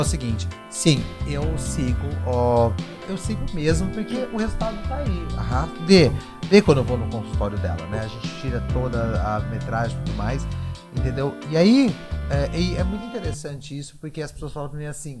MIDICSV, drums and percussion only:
0, 0, Header, 1, 2, 480
1, 0, Start_track
1, 0, Key_signature, -1, "minor"
1, 0, Tempo, 909091
1, 34, Time_signature, 4, 2, 24, 8
1, 7046, End_track
2, 0, Start_track
2, 0, Title_t, "Drums"
2, 31, Note_on_c, 9, 42, 82
2, 31, Note_on_c, 9, 54, 47
2, 32, Note_on_c, 9, 36, 123
2, 84, Note_off_c, 9, 42, 0
2, 84, Note_off_c, 9, 54, 0
2, 85, Note_off_c, 9, 36, 0
2, 155, Note_on_c, 9, 38, 38
2, 155, Note_on_c, 9, 42, 38
2, 155, Note_on_c, 9, 54, 27
2, 208, Note_off_c, 9, 38, 0
2, 208, Note_off_c, 9, 42, 0
2, 208, Note_off_c, 9, 54, 0
2, 271, Note_on_c, 9, 42, 83
2, 323, Note_off_c, 9, 42, 0
2, 395, Note_on_c, 9, 42, 57
2, 395, Note_on_c, 9, 54, 57
2, 448, Note_off_c, 9, 42, 0
2, 448, Note_off_c, 9, 54, 0
2, 512, Note_on_c, 9, 38, 119
2, 512, Note_on_c, 9, 42, 82
2, 512, Note_on_c, 9, 54, 47
2, 565, Note_off_c, 9, 38, 0
2, 565, Note_off_c, 9, 42, 0
2, 565, Note_off_c, 9, 54, 0
2, 635, Note_on_c, 9, 42, 37
2, 635, Note_on_c, 9, 54, 27
2, 688, Note_off_c, 9, 42, 0
2, 688, Note_off_c, 9, 54, 0
2, 750, Note_on_c, 9, 42, 84
2, 752, Note_on_c, 9, 36, 112
2, 803, Note_off_c, 9, 42, 0
2, 805, Note_off_c, 9, 36, 0
2, 873, Note_on_c, 9, 42, 58
2, 873, Note_on_c, 9, 54, 58
2, 926, Note_off_c, 9, 42, 0
2, 926, Note_off_c, 9, 54, 0
2, 991, Note_on_c, 9, 42, 92
2, 991, Note_on_c, 9, 54, 50
2, 993, Note_on_c, 9, 36, 122
2, 1043, Note_off_c, 9, 42, 0
2, 1043, Note_off_c, 9, 54, 0
2, 1046, Note_off_c, 9, 36, 0
2, 1115, Note_on_c, 9, 42, 39
2, 1115, Note_on_c, 9, 54, 27
2, 1168, Note_off_c, 9, 42, 0
2, 1168, Note_off_c, 9, 54, 0
2, 1230, Note_on_c, 9, 42, 83
2, 1283, Note_off_c, 9, 42, 0
2, 1355, Note_on_c, 9, 42, 55
2, 1355, Note_on_c, 9, 54, 57
2, 1407, Note_off_c, 9, 42, 0
2, 1407, Note_off_c, 9, 54, 0
2, 1471, Note_on_c, 9, 38, 126
2, 1471, Note_on_c, 9, 42, 81
2, 1471, Note_on_c, 9, 54, 47
2, 1523, Note_off_c, 9, 38, 0
2, 1523, Note_off_c, 9, 42, 0
2, 1523, Note_off_c, 9, 54, 0
2, 1594, Note_on_c, 9, 42, 38
2, 1594, Note_on_c, 9, 54, 28
2, 1646, Note_off_c, 9, 42, 0
2, 1646, Note_off_c, 9, 54, 0
2, 1710, Note_on_c, 9, 42, 85
2, 1763, Note_off_c, 9, 42, 0
2, 1836, Note_on_c, 9, 42, 55
2, 1836, Note_on_c, 9, 54, 57
2, 1889, Note_off_c, 9, 42, 0
2, 1889, Note_off_c, 9, 54, 0
2, 1952, Note_on_c, 9, 42, 85
2, 1952, Note_on_c, 9, 54, 46
2, 1953, Note_on_c, 9, 36, 123
2, 2005, Note_off_c, 9, 36, 0
2, 2005, Note_off_c, 9, 42, 0
2, 2005, Note_off_c, 9, 54, 0
2, 2076, Note_on_c, 9, 42, 38
2, 2076, Note_on_c, 9, 54, 26
2, 2129, Note_off_c, 9, 42, 0
2, 2129, Note_off_c, 9, 54, 0
2, 2191, Note_on_c, 9, 42, 82
2, 2244, Note_off_c, 9, 42, 0
2, 2316, Note_on_c, 9, 42, 57
2, 2316, Note_on_c, 9, 54, 55
2, 2369, Note_off_c, 9, 42, 0
2, 2369, Note_off_c, 9, 54, 0
2, 2432, Note_on_c, 9, 38, 115
2, 2432, Note_on_c, 9, 42, 79
2, 2432, Note_on_c, 9, 54, 42
2, 2485, Note_off_c, 9, 38, 0
2, 2485, Note_off_c, 9, 42, 0
2, 2485, Note_off_c, 9, 54, 0
2, 2557, Note_on_c, 9, 42, 36
2, 2557, Note_on_c, 9, 54, 27
2, 2610, Note_off_c, 9, 42, 0
2, 2610, Note_off_c, 9, 54, 0
2, 2673, Note_on_c, 9, 36, 116
2, 2673, Note_on_c, 9, 42, 80
2, 2725, Note_off_c, 9, 36, 0
2, 2725, Note_off_c, 9, 42, 0
2, 2796, Note_on_c, 9, 42, 56
2, 2796, Note_on_c, 9, 54, 56
2, 2849, Note_off_c, 9, 42, 0
2, 2849, Note_off_c, 9, 54, 0
2, 2912, Note_on_c, 9, 36, 127
2, 2912, Note_on_c, 9, 42, 90
2, 2912, Note_on_c, 9, 54, 48
2, 2965, Note_off_c, 9, 36, 0
2, 2965, Note_off_c, 9, 42, 0
2, 2965, Note_off_c, 9, 54, 0
2, 3037, Note_on_c, 9, 54, 27
2, 3089, Note_off_c, 9, 54, 0
2, 3152, Note_on_c, 9, 42, 82
2, 3205, Note_off_c, 9, 42, 0
2, 3276, Note_on_c, 9, 42, 53
2, 3276, Note_on_c, 9, 54, 53
2, 3329, Note_off_c, 9, 42, 0
2, 3329, Note_off_c, 9, 54, 0
2, 3394, Note_on_c, 9, 38, 121
2, 3394, Note_on_c, 9, 42, 79
2, 3394, Note_on_c, 9, 54, 44
2, 3447, Note_off_c, 9, 38, 0
2, 3447, Note_off_c, 9, 42, 0
2, 3447, Note_off_c, 9, 54, 0
2, 3517, Note_on_c, 9, 42, 37
2, 3517, Note_on_c, 9, 54, 26
2, 3569, Note_off_c, 9, 42, 0
2, 3569, Note_off_c, 9, 54, 0
2, 3633, Note_on_c, 9, 42, 81
2, 3685, Note_off_c, 9, 42, 0
2, 3757, Note_on_c, 9, 42, 56
2, 3757, Note_on_c, 9, 54, 54
2, 3810, Note_off_c, 9, 42, 0
2, 3810, Note_off_c, 9, 54, 0
2, 3872, Note_on_c, 9, 36, 127
2, 3873, Note_on_c, 9, 42, 78
2, 3873, Note_on_c, 9, 54, 45
2, 3925, Note_off_c, 9, 36, 0
2, 3926, Note_off_c, 9, 42, 0
2, 3926, Note_off_c, 9, 54, 0
2, 3996, Note_on_c, 9, 38, 37
2, 3996, Note_on_c, 9, 42, 36
2, 3996, Note_on_c, 9, 54, 27
2, 4049, Note_off_c, 9, 38, 0
2, 4049, Note_off_c, 9, 42, 0
2, 4049, Note_off_c, 9, 54, 0
2, 4112, Note_on_c, 9, 42, 84
2, 4165, Note_off_c, 9, 42, 0
2, 4236, Note_on_c, 9, 42, 51
2, 4236, Note_on_c, 9, 54, 54
2, 4289, Note_off_c, 9, 42, 0
2, 4289, Note_off_c, 9, 54, 0
2, 4351, Note_on_c, 9, 38, 121
2, 4351, Note_on_c, 9, 42, 74
2, 4351, Note_on_c, 9, 54, 44
2, 4404, Note_off_c, 9, 38, 0
2, 4404, Note_off_c, 9, 42, 0
2, 4404, Note_off_c, 9, 54, 0
2, 4476, Note_on_c, 9, 42, 35
2, 4476, Note_on_c, 9, 54, 26
2, 4529, Note_off_c, 9, 42, 0
2, 4529, Note_off_c, 9, 54, 0
2, 4592, Note_on_c, 9, 36, 113
2, 4592, Note_on_c, 9, 42, 75
2, 4645, Note_off_c, 9, 36, 0
2, 4645, Note_off_c, 9, 42, 0
2, 4715, Note_on_c, 9, 42, 53
2, 4715, Note_on_c, 9, 54, 55
2, 4768, Note_off_c, 9, 42, 0
2, 4768, Note_off_c, 9, 54, 0
2, 4831, Note_on_c, 9, 36, 125
2, 4833, Note_on_c, 9, 42, 83
2, 4833, Note_on_c, 9, 54, 47
2, 4884, Note_off_c, 9, 36, 0
2, 4886, Note_off_c, 9, 42, 0
2, 4886, Note_off_c, 9, 54, 0
2, 4957, Note_on_c, 9, 42, 35
2, 4957, Note_on_c, 9, 54, 27
2, 5010, Note_off_c, 9, 42, 0
2, 5010, Note_off_c, 9, 54, 0
2, 5074, Note_on_c, 9, 42, 78
2, 5127, Note_off_c, 9, 42, 0
2, 5197, Note_on_c, 9, 42, 53
2, 5197, Note_on_c, 9, 54, 50
2, 5250, Note_off_c, 9, 42, 0
2, 5250, Note_off_c, 9, 54, 0
2, 5314, Note_on_c, 9, 38, 117
2, 5314, Note_on_c, 9, 42, 78
2, 5314, Note_on_c, 9, 54, 42
2, 5367, Note_off_c, 9, 38, 0
2, 5367, Note_off_c, 9, 42, 0
2, 5367, Note_off_c, 9, 54, 0
2, 5437, Note_on_c, 9, 42, 36
2, 5437, Note_on_c, 9, 54, 25
2, 5490, Note_off_c, 9, 42, 0
2, 5490, Note_off_c, 9, 54, 0
2, 5552, Note_on_c, 9, 42, 81
2, 5605, Note_off_c, 9, 42, 0
2, 5676, Note_on_c, 9, 42, 55
2, 5676, Note_on_c, 9, 54, 55
2, 5728, Note_off_c, 9, 42, 0
2, 5728, Note_off_c, 9, 54, 0
2, 5791, Note_on_c, 9, 36, 121
2, 5792, Note_on_c, 9, 42, 78
2, 5792, Note_on_c, 9, 54, 46
2, 5844, Note_off_c, 9, 36, 0
2, 5845, Note_off_c, 9, 42, 0
2, 5845, Note_off_c, 9, 54, 0
2, 5915, Note_on_c, 9, 42, 36
2, 5915, Note_on_c, 9, 54, 27
2, 5968, Note_off_c, 9, 42, 0
2, 5968, Note_off_c, 9, 54, 0
2, 6031, Note_on_c, 9, 42, 78
2, 6084, Note_off_c, 9, 42, 0
2, 6157, Note_on_c, 9, 42, 53
2, 6157, Note_on_c, 9, 54, 54
2, 6210, Note_off_c, 9, 42, 0
2, 6210, Note_off_c, 9, 54, 0
2, 6273, Note_on_c, 9, 38, 113
2, 6273, Note_on_c, 9, 42, 76
2, 6273, Note_on_c, 9, 54, 45
2, 6325, Note_off_c, 9, 38, 0
2, 6325, Note_off_c, 9, 42, 0
2, 6325, Note_off_c, 9, 54, 0
2, 6396, Note_on_c, 9, 42, 35
2, 6396, Note_on_c, 9, 54, 25
2, 6449, Note_off_c, 9, 42, 0
2, 6449, Note_off_c, 9, 54, 0
2, 6511, Note_on_c, 9, 42, 74
2, 6512, Note_on_c, 9, 36, 109
2, 6564, Note_off_c, 9, 42, 0
2, 6565, Note_off_c, 9, 36, 0
2, 6637, Note_on_c, 9, 42, 52
2, 6637, Note_on_c, 9, 54, 57
2, 6690, Note_off_c, 9, 42, 0
2, 6690, Note_off_c, 9, 54, 0
2, 6752, Note_on_c, 9, 36, 118
2, 6753, Note_on_c, 9, 42, 81
2, 6753, Note_on_c, 9, 54, 46
2, 6805, Note_off_c, 9, 36, 0
2, 6805, Note_off_c, 9, 42, 0
2, 6805, Note_off_c, 9, 54, 0
2, 6878, Note_on_c, 9, 54, 26
2, 6931, Note_off_c, 9, 54, 0
2, 6993, Note_on_c, 9, 42, 76
2, 7046, Note_off_c, 9, 42, 0
2, 7046, End_track
0, 0, End_of_file